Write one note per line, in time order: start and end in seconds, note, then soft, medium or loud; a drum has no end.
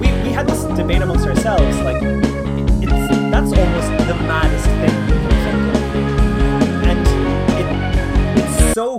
0.03 0.25 F#1 loud
0.03 0.24 F#2 medium
0.03 0.25 C#3 medium
0.03 0.25 F#3 loud
0.03 0.22 F#4 medium
0.03 0.22 A#4 medium
0.03 0.22 C#5 loud
0.03 kick loud
0.03 open hi-hat medium
0.25 0.47 F#1 medium
0.25 0.46 F#2 medium
0.25 0.46 C#3 medium
0.25 0.96 F#4 medium
0.25 0.96 A#4 medium
0.25 0.97 C#5 medium
0.46 0.69 F#1 medium
0.46 0.68 F#2 medium
0.46 0.68 C#3 medium
0.46 0.48 D4 medium
0.46 snare loud
0.46 open hi-hat medium
0.51 0.92 D#4 medium
0.69 0.91 F#1 loud
0.69 0.89 F#2 medium
0.69 0.90 C#3 medium
0.91 1.13 F#1 medium
0.91 1.11 F#2 medium
0.91 1.11 C#3 medium
0.91 1.14 F#4 medium
0.91 kick medium
0.91 open hi-hat medium
1.13 1.35 F#1 medium
1.13 1.34 F#2 medium
1.13 1.34 C#3 medium
1.13 1.35 G#4 medium
1.13 kick medium
1.35 1.56 C2 medium
1.35 1.55 F#2 medium
1.35 1.56 C#3 medium
1.35 1.57 C#5 medium
1.35 snare loud
1.35 open hi-hat medium
1.56 1.79 C#2 medium
1.56 1.78 C#3 medium
1.56 1.79 G#3 medium
1.56 1.79 C#4 loud
1.56 1.92 F4 medium
1.56 1.92 G#4 medium
1.56 1.92 C#5 medium
1.56 2.00 D#5 medium
1.56 kick loud
1.80 2.01 C#2 medium
1.80 2.00 C#3 medium
1.80 2.00 G#3 medium
1.80 open hi-hat medium
2.01 2.22 C#2 medium
2.01 2.21 C#3 medium
2.01 2.21 G#3 medium
2.01 2.72 F4 medium
2.01 2.71 G#4 medium
2.01 2.72 C#5 medium
2.01 2.45 C#5 medium
2.22 2.44 C#2 medium
2.22 2.43 C#3 medium
2.22 2.43 G#3 medium
2.22 snare loud
2.22 open hi-hat medium
2.45 2.66 C#2 medium
2.45 2.65 C#3 medium
2.45 2.66 G#3 medium
2.67 2.89 A#1 medium
2.67 2.86 C#3 medium
2.67 2.87 G#3 medium
2.67 kick medium
2.67 open hi-hat medium
2.86 3.08 C#3 medium
2.86 3.08 G#3 medium
2.86 2.89 E5 medium
2.86 kick medium
2.90 3.09 C#3 loud
2.90 3.33 F5 loud
3.10 3.30 C#3 medium
3.10 3.52 C#3 medium
3.10 3.30 G#3 medium
3.10 snare loud
3.10 open hi-hat medium
3.33 3.53 C#3 medium
3.33 3.53 G#3 medium
3.33 kick medium
3.54 3.76 G#1 medium
3.54 3.75 G#2 medium
3.54 3.75 D#3 medium
3.54 3.76 G#3 medium
3.54 3.72 D#4 medium
3.54 3.72 G#4 medium
3.54 3.72 C5 medium
3.54 3.77 F5 medium
3.54 kick loud
3.54 open hi-hat medium
3.76 3.96 G#2 medium
3.76 3.96 D#3 medium
3.76 3.99 G#3 medium
3.76 4.47 D#4 medium
3.76 4.47 G#4 medium
3.76 4.47 C5 medium
3.76 3.99 D#5 medium
3.76 snare soft
3.99 4.19 G#1 medium
3.99 4.18 G#2 medium
3.99 4.19 D#3 medium
3.99 4.21 G#3 loud
3.99 4.21 F5 medium
3.99 snare loud
3.99 open hi-hat medium
4.20 4.41 G#1 medium
4.20 4.40 G#2 medium
4.20 4.40 D#3 medium
4.20 4.42 G#3 medium
4.20 4.43 D#5 medium
4.43 4.64 G#1 medium
4.43 4.63 G#2 medium
4.43 4.63 D#3 medium
4.43 4.64 G#3 medium
4.43 4.66 C5 medium
4.43 kick medium
4.43 open hi-hat medium
4.65 4.85 G#1 medium
4.65 4.84 G#2 medium
4.65 4.85 D#3 medium
4.65 4.87 G#3 loud
4.65 4.87 D#5 medium
4.65 kick medium
4.86 5.07 G#2 medium
4.86 5.06 G#2 medium
4.86 5.06 D#3 medium
4.86 5.09 G#3 medium
4.86 5.08 C5 medium
4.86 snare loud
4.86 open hi-hat medium
5.07 5.30 C2 medium
5.07 5.27 G#2 medium
5.07 5.28 D#3 medium
5.07 5.29 G#3 loud
5.07 5.31 A#4 medium
5.07 kick medium
5.29 5.51 C#2 loud
5.29 5.50 C#3 medium
5.29 5.50 G#3 medium
5.29 5.51 C#4 loud
5.29 5.47 F4 medium
5.29 5.47 G#4 medium
5.29 5.53 C5 medium
5.29 5.47 C#5 medium
5.29 kick loud
5.29 open hi-hat medium
5.51 5.72 C#2 medium
5.51 5.71 C#3 medium
5.51 5.71 G#3 medium
5.51 5.75 C#4 medium
5.51 6.22 F4 medium
5.51 6.23 G#4 medium
5.51 5.74 A#4 medium
5.51 6.22 C#5 medium
5.72 5.94 C#2 medium
5.72 5.93 C#3 medium
5.72 5.93 G#3 medium
5.72 5.96 C#4 medium
5.72 5.95 G#4 medium
5.72 snare loud
5.72 open hi-hat medium
5.95 6.16 C#2 loud
5.95 6.15 C#3 medium
5.95 6.15 G#3 medium
5.95 6.19 C#4 medium
5.95 7.24 G#4 loud
6.07 snare soft
6.17 6.39 A#1 medium
6.17 6.37 C#3 medium
6.17 6.38 G#3 medium
6.17 6.40 C#4 loud
6.17 kick medium
6.17 open hi-hat medium
6.39 6.59 C#3 medium
6.39 6.61 C#3 loud
6.39 6.59 G#3 medium
6.39 6.61 C#4 loud
6.39 kick medium
6.60 7.03 F2 medium
6.60 6.81 C#3 medium
6.60 6.81 G#3 medium
6.60 6.82 C#4 medium
6.60 snare loud
6.60 open hi-hat medium
6.82 7.03 C#3 medium
6.82 7.03 G#3 medium
6.82 7.04 C#4 medium
6.82 kick medium
7.05 7.26 F#1 loud
7.05 7.26 F#2 medium
7.05 7.26 C#3 medium
7.05 7.26 F#3 medium
7.05 7.23 F#4 medium
7.05 7.23 A#4 medium
7.05 7.23 C#5 loud
7.05 kick loud
7.05 open hi-hat medium
7.25 7.48 F#1 medium
7.25 7.47 F#2 medium
7.25 7.47 C#3 medium
7.25 7.50 F#3 loud
7.25 7.96 F#4 medium
7.25 7.96 A#4 medium
7.25 7.96 C#5 medium
7.25 snare soft
7.48 7.70 F#1 loud
7.48 7.69 F#2 medium
7.48 7.69 C#3 medium
7.48 7.71 F#3 medium
7.48 7.72 D#5 medium
7.48 snare loud
7.48 open hi-hat medium
7.70 7.92 F#1 loud
7.70 7.91 F#2 medium
7.70 7.91 C#3 medium
7.70 7.93 F#3 medium
7.70 7.94 F#5 medium
7.93 8.14 F#1 medium
7.93 8.12 F#2 medium
7.93 8.13 C#3 medium
7.93 8.16 F#3 medium
7.93 8.16 C#5 loud
7.93 kick medium
7.93 open hi-hat medium
8.13 8.35 F#1 loud
8.13 8.34 F#2 medium
8.13 8.34 C#3 medium
8.13 8.37 F#3 loud
8.13 kick medium
8.19 8.59 D#5 medium
8.35 8.57 D2 medium
8.35 8.56 F#2 medium
8.35 8.56 C#3 medium
8.35 8.58 F#3 medium
8.35 snare loud
8.35 open hi-hat medium
8.58 8.74 D#2 medium
8.58 8.74 D#3 medium
8.58 8.74 A#3 medium
8.58 8.74 D#4 medium
8.58 8.74 G4 medium
8.58 8.74 A#4 medium
8.58 8.74 C#5 medium
8.58 8.74 D#5 medium
8.58 kick loud